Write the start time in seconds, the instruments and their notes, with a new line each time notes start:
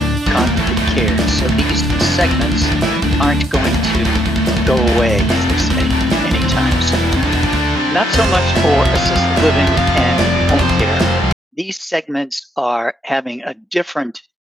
Already playing: picked electric bass D1, distorted electric guitar D2 A2, lead electric guitar D4
0.17 open hi-hat
0.26 picked electric bass G1, distorted electric guitar G2 D3, kick
0.37 picked electric bass D1, distorted electric guitar D2 A2, lead electric guitar A#3, snare, open hi-hat
0.47 picked electric bass D1, distorted electric guitar D2 A2, kick
0.57 picked electric bass A1, distorted electric guitar A2 E3, lead electric guitar A3, kick, open hi-hat
0.66 picked electric bass D1, distorted electric guitar D2 A2, kick
0.71 distorted electric guitar D2 A2
0.77 picked electric bass D1, distorted electric guitar D2 A2, lead electric guitar A3, kick, open hi-hat
0.87 picked electric bass D1, distorted electric guitar D2 A2, kick
0.98 picked electric bass D1, distorted electric guitar D2 A2, kick, open hi-hat
1.08 picked electric bass D1, distorted electric guitar D2 A2, kick
1.18 picked electric bass D1, distorted electric guitar D2 A2, lead electric guitar D4, snare, open hi-hat
1.28 picked electric bass D1, distorted electric guitar D2 A2, kick
1.38 picked electric bass D1, lead electric guitar A3, kick, open hi-hat
1.42 distorted electric guitar D2 A2
1.49 picked electric bass D1, distorted electric guitar D2 A2, kick
1.58 picked electric bass D1, distorted electric guitar D2, lead electric guitar D4, kick, open hi-hat
1.63 distorted electric guitar A2
1.69 picked electric bass D1, distorted electric guitar D2 A2, kick
1.79 open hi-hat
1.90 picked electric bass D1, distorted electric guitar D2 A2, kick
2.00 picked electric bass F1, distorted electric guitar F2 C3 F3, snare, open hi-hat
2.21 picked electric bass E1, distorted electric guitar E2 B2, lead electric guitar C4, kick, open hi-hat
2.31 picked electric bass D1, distorted electric guitar D2 A2, kick
2.41 picked electric bass D1, distorted electric guitar D2 A2, lead electric guitar D4, kick, open hi-hat
2.52 picked electric bass D1, distorted electric guitar D2 A2, kick
2.61 picked electric bass D1, distorted electric guitar D2 A2, kick, open hi-hat
2.72 picked electric bass D1, distorted electric guitar D2 A2, kick
2.81 picked electric bass A1, distorted electric guitar A2 E3, lead electric guitar E4, snare, open hi-hat
2.93 muted picked electric bass stroke, muted distorted electric guitar stroke
3.02 picked electric bass D1, distorted electric guitar D2 A2, lead electric guitar D4, kick, open hi-hat
3.13 picked electric bass D1, distorted electric guitar D2 A2, kick
3.23 picked electric bass D1, distorted electric guitar D2 A2, kick, open hi-hat
3.44 open hi-hat
3.54 picked electric bass G1, distorted electric guitar G2 D3, kick
3.64 picked electric bass D1, distorted electric guitar D2 A2, lead electric guitar A#3, snare, open hi-hat
3.74 picked electric bass D1, distorted electric guitar D2 A2, kick
3.85 picked electric bass A1, distorted electric guitar A2 E3, lead electric guitar A3, kick, open hi-hat
3.95 picked electric bass D1, distorted electric guitar D2 A2, kick
4.05 picked electric bass D1, distorted electric guitar D2 A2, kick, open hi-hat
4.15 picked electric bass D1, distorted electric guitar D2 A2, kick
4.26 picked electric bass D1, distorted electric guitar D2 A2, kick, open hi-hat
4.36 picked electric bass D1, distorted electric guitar D2 A2, kick
4.46 picked electric bass D1, distorted electric guitar D2 A2, snare, open hi-hat
4.57 picked electric bass D1, distorted electric guitar D2 A2, kick
4.67 picked electric bass D1, distorted electric guitar D2 A2, lead electric guitar A3, kick, open hi-hat
4.77 picked electric bass D1, distorted electric guitar D2 A2, kick
4.88 picked electric bass D1, distorted electric guitar D2 A2, kick, open hi-hat
4.98 picked electric bass D1, distorted electric guitar D2 A2, kick
5.09 open hi-hat
5.19 picked electric bass D1, distorted electric guitar D2 A2, kick
5.27 picked electric bass F1, distorted electric guitar F2 C3 F3, lead electric guitar C4, snare, open hi-hat
5.50 picked electric bass E1, distorted electric guitar E2 B2, lead electric guitar D4, kick, open hi-hat
5.60 picked electric bass D1, distorted electric guitar D2 A2, kick
5.70 picked electric bass D1, distorted electric guitar D2 A2, lead electric guitar C4, kick, open hi-hat
5.80 picked electric bass D1, distorted electric guitar D2 A2, kick
5.90 picked electric bass D1, distorted electric guitar D2 A2, kick, open hi-hat
6.01 picked electric bass D1, distorted electric guitar D2 A2, kick
6.10 picked electric bass A1, distorted electric guitar A2 E3, lead electric guitar D4, snare, open hi-hat
6.21 muted picked electric bass stroke, muted distorted electric guitar stroke
6.31 picked electric bass D1, distorted electric guitar D2 A2, lead electric guitar C4, kick, open hi-hat
6.42 picked electric bass D1, distorted electric guitar D2 A2, kick
6.51 picked electric bass C2, kick, open hi-hat
6.55 distorted electric guitar C3 G3 C4, lead electric guitar B3
6.71 picked electric bass E1, distorted electric guitar E2 B2, kick, open hi-hat
6.75 distorted electric guitar E3
6.92 lead electric guitar E4, snare, open hi-hat
7.12 picked electric bass F1, distorted electric guitar F2, kick, open hi-hat
7.17 distorted electric guitar C3, lead electric guitar D4
7.23 picked electric bass D1, distorted electric guitar D2 A2, kick
7.32 picked electric bass E1, distorted electric guitar E2 B2, kick, open hi-hat
7.43 picked electric bass A#1, distorted electric guitar A#2 F3, kick
7.52 picked electric bass D2, distorted electric guitar D3 A3 D4, kick, open hi-hat
7.76 distorted electric guitar C3 G3 C4
7.95 distorted electric guitar D2 A2 D3
8.13 picked electric bass F1, distorted electric guitar F2 C3 F3, lead electric guitar C5, kick, crash, china
8.18 distorted electric guitar F3
8.24 kick
8.33 picked electric bass F1, distorted electric guitar F2 C3 F3, kick
8.53 picked electric bass F1, distorted electric guitar F2 C3 F3, lead electric guitar E5, snare, china
8.74 picked electric bass C2, distorted electric guitar F2 C3 F3
8.86 kick
8.94 picked electric bass A#1, distorted electric guitar F2 C3 F3, lead electric guitar F5, kick, china
9.06 kick
9.16 picked electric bass F2, distorted electric guitar F2 C3 F3, kick
9.20 distorted electric guitar F2
9.36 picked electric bass F1, distorted electric guitar F2 C3 F3, lead electric guitar E5, snare, china
9.40 distorted electric guitar F3
9.57 picked electric bass F1, distorted electric guitar F2 C3 F3
9.67 kick
9.77 picked electric bass F1, distorted electric guitar F2 C3 F3, lead electric guitar F5, kick, china
9.87 kick
9.97 distorted electric guitar F2 C3 F3, kick
10.18 picked electric bass F1, distorted electric guitar F2 C3 F3, lead electric guitar D5, snare, china
10.36 distorted electric guitar F2 C3 F3
10.41 picked electric bass F1
10.49 kick
10.58 picked electric bass F1, distorted electric guitar F2 C3 F3, lead electric guitar C5, kick, china
10.69 kick
10.79 picked electric bass F1, distorted electric guitar F2 C3 F3, kick
10.83 distorted electric guitar F2
10.99 picked electric bass F1, distorted electric guitar F2 C3 F3, snare, china
11.03 distorted electric guitar F3
11.22 picked electric bass C2, distorted electric guitar F2 C3 F3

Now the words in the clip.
congregate care. So these segments aren't going to go away, as they say, anytime soon. Not so much for assisted living and home care. These segments are having a different